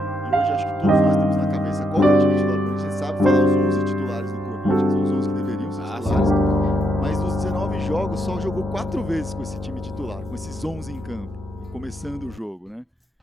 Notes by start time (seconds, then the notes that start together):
Already playing: G2 D#3 C4 G4 C5
0.33 F5
0.83 G2 D#3 C4
0.89 G4 D#5
1.96 G2 D3 C4
2.02 F#4 D5
3.19 G2 D3
3.24 C4 F#4 C5
4.65 G2 D3 C4
4.70 F#4 A4
6.05 G1
6.10 D2
6.16 G3
6.21 A#3
6.26 D4 G4